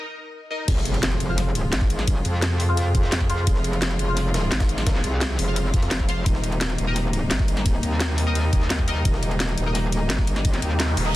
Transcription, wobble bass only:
0.68 1.19 F1 loud
1.20 1.71 F1 loud
1.73 2.24 G#1 medium
2.25 3.11 F2 loud
3.12 3.46 F2 loud
3.47 3.98 F1 loud
3.99 4.50 F1 loud
4.52 5.03 G#1 medium
5.04 5.37 C2 loud
5.39 5.72 F1 loud
5.74 5.90 F2 loud
5.91 6.25 F1 loud
6.26 6.77 D#1 loud
6.79 7.29 D#1 loud
7.31 7.82 G1 medium
7.83 8.69 D#2 loud
8.70 9.04 D#2 loud
9.05 9.56 D#1 loud
9.58 10.09 D#1 loud
10.10 10.61 G1 loud
10.62 10.96 D#2 loud
10.97 11.13 D#1 loud

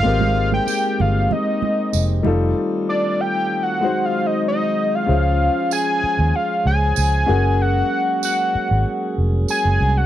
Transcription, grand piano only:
0.03 2.20 G#3 medium
0.03 2.21 C4 medium
0.03 2.21 G4 medium
0.07 2.22 A#4 medium
2.23 3.78 G3 medium
2.23 3.79 D#4 medium
2.23 3.79 F4 medium
2.23 3.80 A4 medium
3.81 5.05 G#3 medium
3.81 5.05 D#4 medium
3.81 5.06 F#4 medium
3.81 5.07 C5 medium
5.06 7.23 C#4 medium
5.06 7.24 F4 medium
5.06 7.24 G#4 medium
5.06 7.25 C5 medium
5.06 5.15 E5 medium
5.17 7.28 F5 medium
7.26 9.75 C#4 medium
7.26 9.76 F#4 medium
7.26 9.76 G#4 medium
7.26 9.76 A#4 medium
7.26 9.77 F#5 medium

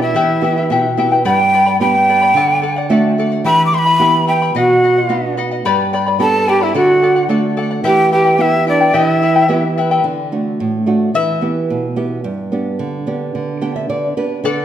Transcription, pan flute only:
0.02 0.94 E4 medium
4.56 5.34 F#4 medium
6.21 6.50 A4 medium
6.49 6.65 G4 medium
6.63 6.75 E4 medium
6.76 7.27 F#4 medium
7.85 8.11 G4 medium
8.13 8.43 G4 medium
8.42 8.67 E4 medium
8.68 8.98 D4 medium
8.96 9.78 E4 medium

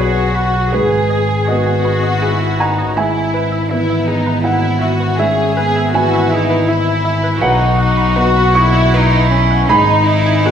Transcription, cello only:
0.00 0.36 G#4 medium
0.34 0.72 F#4 soft
0.72 2.19 G#4 medium
2.22 2.62 E4 medium
2.61 2.99 D#4 soft
2.97 3.72 E4 soft
3.71 5.20 B3 medium
5.20 5.60 C#4 medium
5.58 5.97 B3 medium
5.95 6.35 E4 medium
6.33 6.69 D#4 medium
6.68 7.42 E4 medium
7.42 8.95 F#4 medium
8.94 9.70 E4 medium
9.69 10.51 D#4 medium

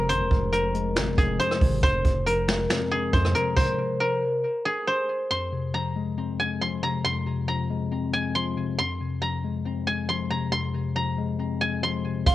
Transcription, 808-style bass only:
0.00 0.11 F1 loud
0.09 0.22 G#1 loud
0.21 0.30 F1 loud
0.31 0.98 F1 loud
0.96 1.09 G#1 loud
1.08 1.17 F1 loud
1.18 1.39 F1 loud
1.61 1.82 G#1 loud
1.83 2.04 F1 loud
2.05 2.67 F1 loud
3.13 3.34 F2 loud
12.26 12.35 F1 loud

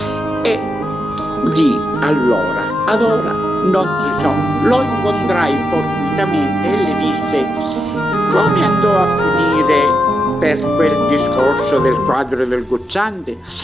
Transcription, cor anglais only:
0.00 0.46 D#4 medium
0.45 0.84 G4 medium
0.83 1.97 G#4 medium
1.96 2.72 A#4 medium
2.70 2.92 C5 medium
2.90 3.11 A#4 medium
3.09 3.82 G#4 medium
3.83 4.20 F4 medium
4.19 7.79 G4 medium
7.96 8.14 A#4 medium
8.13 8.34 G#4 loud
8.32 8.50 A#4 medium
8.48 9.20 G#4 medium
9.19 9.55 A#4 medium
9.53 10.36 C5 loud
10.62 11.41 D5 medium
11.39 11.61 A#4 medium
11.60 11.79 D5 medium
11.77 12.13 C5 medium

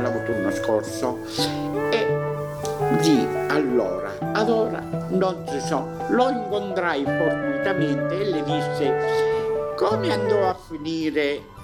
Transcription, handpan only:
0.00 1.33 A2 medium
0.00 0.14 E4 medium
0.00 0.50 C#5 medium
0.00 0.31 F#5 medium
0.31 0.67 E4 medium
0.50 1.02 B4 medium
0.87 1.22 E4 medium
1.02 1.57 A4 medium
1.38 2.05 D3 medium
1.38 1.74 D4 medium
1.38 1.93 G5 medium
1.73 2.08 D5 medium
2.09 2.76 D3 medium
2.09 2.45 A4 medium
2.09 2.27 D5 medium
2.28 2.80 D5 medium
2.63 3.00 A4 medium
2.63 3.16 G5 medium
2.80 4.18 D3 medium
2.80 3.15 F#5 medium
3.16 3.51 A4 medium
3.16 3.71 F#5 medium
3.35 3.87 E5 medium
3.69 4.06 A4 medium
3.86 4.41 D5 medium
4.21 4.89 E3 medium
4.21 4.58 E4 medium
4.21 4.77 G5 medium
4.41 4.93 F#5 medium
4.56 4.92 E5 medium
4.93 5.60 E3 medium
4.93 5.29 B4 medium
4.93 5.12 E5 medium
5.13 5.65 E5 medium
5.48 5.84 B4 medium
5.48 5.62 G5 medium
5.64 7.03 E3 medium
5.64 5.99 G5 medium
6.00 6.36 B4 medium
6.00 6.55 G5 medium
6.18 6.71 F#5 medium
6.54 6.90 B4 medium
6.71 7.26 E5 medium
7.06 7.74 D3 medium
7.06 7.42 D4 medium
7.06 7.61 G5 medium
7.27 7.78 E5 medium
7.43 7.77 D4 medium
7.78 8.45 D3 medium
7.78 8.33 D4 medium
7.78 8.14 A4 medium
7.98 8.49 D5 medium
8.33 8.69 A4 medium
8.33 8.84 G5 medium
8.48 9.86 D3 medium
8.48 8.84 F#5 medium
8.85 9.20 A4 medium
8.85 9.39 F#5 medium
9.04 9.55 E5 medium
9.39 9.75 A4 medium
9.55 10.10 D5 medium
9.91 10.51 A2 medium
9.91 10.26 A3 medium
9.91 10.46 E5 medium
10.11 10.51 B4 medium
10.26 10.51 A4 medium

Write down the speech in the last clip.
l'autunno scorso. E di allora ad ora non si so. Lo incontrai fortuitamente e le disse come andò a finire